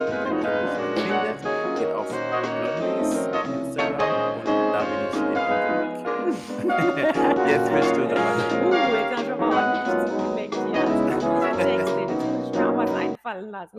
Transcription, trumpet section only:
1.08 1.23 G#4 medium
1.08 1.23 A#4 medium
1.08 1.23 D5 medium
1.08 1.23 F#5 medium
2.31 2.39 F#4 medium
2.31 2.39 A#4 medium
2.31 2.39 C#5 medium
2.31 2.39 D#5 medium
3.32 3.40 F4 medium
3.32 3.40 A4 medium
3.32 3.40 C#5 medium
3.32 3.40 D#5 medium
4.00 4.08 G#4 medium
4.00 4.08 C5 medium
4.00 4.08 C#5 medium
4.00 4.08 D#5 medium
5.34 5.78 G#4 medium
5.34 5.78 B4 medium
5.34 5.78 D#5 medium
5.34 5.78 F5 medium
6.69 7.12 F#4 medium
6.69 7.12 C#5 medium
6.69 7.12 D#5 medium
6.69 7.12 F5 medium
7.82 7.97 F#4 medium
7.82 7.97 C#5 medium
7.82 7.97 D#5 medium
7.82 7.97 F5 medium
8.16 8.67 G#4 medium
8.16 8.67 A#4 medium
8.16 8.67 C#5 medium
8.16 8.67 F5 medium
8.71 9.15 G4 medium
8.71 9.15 A#4 medium
8.71 9.15 C#5 medium
8.71 9.15 F5 loud
9.51 10.02 G#4 medium
9.51 10.02 B4 medium
9.51 10.02 D#5 medium
9.51 10.02 F#5 medium
10.73 10.81 G#4 medium
10.73 10.82 B4 medium
10.73 10.81 C#5 medium
10.73 10.81 D#5 loud
11.41 11.49 F#4 medium
11.41 11.49 A#4 medium
11.41 11.49 C#5 medium
11.41 11.49 E5 medium

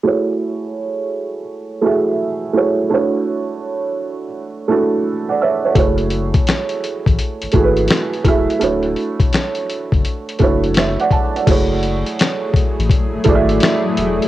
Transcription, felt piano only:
0.03 1.37 A3 medium
0.03 1.37 E4 medium
0.03 1.38 F#4 medium
0.03 1.38 G#4 medium
0.03 1.39 C#5 medium
1.81 2.49 A3 medium
1.81 2.49 E4 medium
1.81 2.50 F#4 medium
1.81 2.50 G#4 medium
1.86 2.51 E5 medium
2.53 2.87 A3 medium
2.53 2.87 E4 medium
2.53 2.88 F#4 medium
2.53 2.89 G#4 medium
2.57 2.89 C#5 medium
2.90 4.23 A3 medium
2.90 4.23 D4 medium
2.90 4.24 E4 medium
2.90 4.25 F#4 medium
2.94 4.25 C#5 medium
4.68 5.35 A3 medium
4.68 5.35 D4 medium
4.68 5.36 E4 medium
4.68 5.36 F#4 medium
4.68 5.06 A4 medium
5.29 5.40 D5 medium
5.29 5.40 F#5 medium
5.42 5.63 C#5 medium
5.42 5.63 E5 medium
5.65 5.99 A4 soft
5.65 5.78 C#5 medium
5.75 7.08 A3 medium
5.75 7.09 E4 medium
5.75 7.09 F#4 medium
5.75 7.10 G#4 medium
5.79 7.10 C#5 medium
7.53 8.20 A3 medium
7.53 8.21 E4 medium
7.53 8.21 F#4 medium
7.53 8.21 G#4 medium
7.57 7.64 A4 medium
7.64 8.25 B4 medium
8.24 8.58 A3 medium
8.24 8.59 E4 medium
8.24 8.59 F#4 medium
8.24 8.60 G#4 medium
8.28 8.60 E5 medium
8.60 9.94 A3 medium
8.60 9.94 D4 medium
8.60 9.95 E4 medium
8.60 9.95 F#4 medium
8.64 9.96 C#5 medium
10.39 11.06 A3 medium
10.39 11.07 D4 medium
10.39 11.07 E4 medium
10.39 11.07 F#4 medium
10.43 10.76 C#5 medium
10.77 10.99 C#5 soft
10.77 10.99 E5 medium
11.00 11.11 D5 medium
11.00 11.11 F#5 medium
11.12 11.34 F#5 medium
11.12 11.34 A5 medium
11.36 11.70 D5 soft
11.36 11.69 F#5 soft
11.46 12.80 A3 medium
11.46 12.80 E4 medium
11.46 12.81 F#4 medium
11.46 12.81 G#4 medium
11.51 12.82 C#5 medium
13.24 14.25 A3 medium
13.24 14.25 E4 medium
13.24 14.26 F#4 medium
13.24 14.27 G#4 medium
13.29 13.36 D5 medium
13.35 14.27 E5 medium

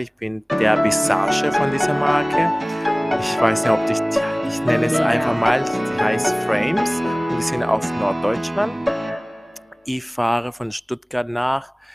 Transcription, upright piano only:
0.50 1.25 E3 soft
0.50 1.26 F#3 soft
0.50 0.76 D4 medium
0.50 0.77 D5 medium
0.76 1.26 E4 medium
0.76 1.30 E5 medium
1.28 1.54 F#4 medium
1.28 1.53 F#5 medium
1.54 1.80 G#4 medium
1.54 1.79 G#5 medium
1.80 2.06 F#4 medium
1.80 2.05 F#5 medium
2.06 2.32 F#4 medium
2.06 2.34 F#5 medium
2.33 2.83 A4 medium
2.33 2.87 A5 loud
2.85 3.11 G#4 medium
2.85 3.13 G#5 medium
3.11 3.87 E3 soft
3.11 3.87 A3 soft
3.11 3.87 C#4 soft
3.11 3.37 F#4 medium
3.11 3.36 F#5 medium
3.38 3.63 E4 medium
3.38 3.62 E5 medium
3.63 4.14 E4 medium
3.63 4.18 E5 medium
4.16 4.54 C#4 medium
4.16 4.53 C#5 medium
4.67 4.93 D#4 medium
4.67 4.95 D#5 medium
4.94 5.44 E4 medium
4.94 5.48 E5 medium
5.46 6.21 D#3 medium
5.46 6.21 A3 soft
5.46 6.22 C#4 medium
5.46 5.96 F#4 medium
5.46 6.00 F#5 loud
5.98 6.06 G#4 medium
5.98 6.04 G#5 medium
6.24 6.74 F#4 medium
6.24 6.73 F#5 medium
6.77 8.31 G#4 medium
6.77 8.30 G#5 medium
7.03 7.78 E3 medium
7.03 7.78 G#3 soft
7.03 7.79 B3 medium
8.86 9.11 A1 medium
8.86 9.11 A3 medium
8.86 9.11 E4 medium
8.86 9.11 C#5 medium

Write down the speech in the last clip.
Ich bin der Visage von dieser Marke. Ich weiß nicht, ob ich, ja, ich nenne es Mega. einfach mal, die heißt Frames und die sind auf Norddeutschland. Ich fahre von Stuttgart nach